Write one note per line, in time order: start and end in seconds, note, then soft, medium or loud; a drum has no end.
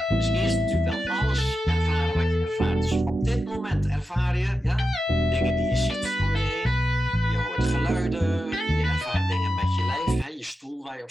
0.00 0.89 E5 medium
0.10 0.64 A1 loud
0.10 0.36 G3 medium
0.10 0.36 B3 medium
0.10 0.36 C4 medium
0.10 0.36 E4 medium
0.42 1.38 G3 medium
0.42 1.38 B3 medium
0.42 1.38 C4 medium
0.42 1.38 E4 medium
0.73 0.88 E2 medium
0.93 1.07 D5 medium
1.05 1.36 B4 medium
1.05 muted fingered electric bass stroke soft
1.21 1.48 C2 medium
1.38 1.67 A4 medium
1.67 2.08 E2 medium
1.67 2.89 A4 medium
2.15 2.41 E2 medium
2.60 3.13 E1 loud
2.60 2.85 G3 medium
2.60 2.85 B3 medium
2.60 2.85 D4 medium
2.60 2.85 F#4 medium
2.91 3.87 G3 medium
2.91 3.87 B3 medium
2.91 3.87 D4 medium
2.91 3.87 F#4 loud
3.22 3.37 B1 medium
3.54 muted fingered electric bass stroke soft
3.71 3.97 G1 medium
4.16 4.57 B1 medium
4.64 4.91 B1 medium
4.80 4.97 G5 medium
4.97 5.87 E5 medium
5.09 5.62 E1 medium
5.09 5.34 G3 medium
5.09 5.34 B3 medium
5.09 5.34 D4 medium
5.09 5.34 F#4 medium
5.41 6.36 G3 medium
5.41 6.36 B3 medium
5.41 6.36 D4 medium
5.41 6.37 F#4 medium
5.72 5.86 B1 medium
5.91 6.03 D5 medium
6.03 6.34 B4 medium
6.03 muted fingered electric bass stroke soft
6.20 6.46 G1 medium
6.36 6.65 A4 medium
6.65 7.06 B1 medium
6.65 7.87 B4 loud
7.13 7.40 A1 medium
7.58 8.11 B1 medium
7.58 7.83 A3 medium
7.58 7.83 C4 medium
7.58 7.83 D#4 medium
7.58 7.83 F#4 medium
7.89 8.85 A3 medium
7.89 8.85 C4 medium
7.89 8.85 D#4 medium
7.89 8.86 F#4 medium
8.21 8.35 F#2 medium
8.52 8.83 A4 medium
8.52 muted fingered electric bass stroke soft
8.69 8.96 D#2 medium
8.85 9.00 B4 medium
9.01 9.14 D#5 medium
9.14 9.55 F#2 medium
9.14 9.32 A5 medium
9.33 9.76 B5 medium
9.63 9.89 F#2 medium
9.79 10.08 B5 medium
10.07 10.22 B1 loud
10.07 10.22 A3 medium
10.07 10.22 C4 medium
10.07 10.22 D#4 medium
10.07 10.22 F#4 medium